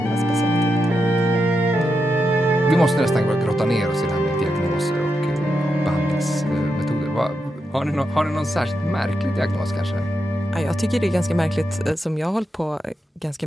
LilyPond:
<<
  \new Staff \with { instrumentName = "Cello" } { \time 4/4 \key g \minor \tempo 4 = 61 g''4 g''8 f''8 ees''4 d''4 | c''2 c''4 c''8. r16 | d''1 | }
  \new Staff \with { instrumentName = "Cello" } { \time 4/4 \key g \minor d'4 bes'4 a'4. g'8 | g'4 f'4 ees'4 d'4 | bes1 | }
  \new Staff \with { instrumentName = "Cello" } { \clef bass \time 4/4 \key g \minor g8 f4. ees8 f4. | g2 fis4 a8 r8 | g1 | }
  \new Staff \with { instrumentName = "Cello" } { \clef bass \time 4/4 \key g \minor bes,2 c2 | d2.~ d8. r16 | g,1 | }
>>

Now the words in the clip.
andra specialiteter i den här tiden. Vi måste nästan grotta ner oss i det här med diagnoser och, eh, och behandlingsmetoder. Vad- har, ni nå- har ni någon särskilt märklig diagnos kanske? Ja, Jag tycker det är ganska märkligt, eh, som jag har hållit på eh, ganska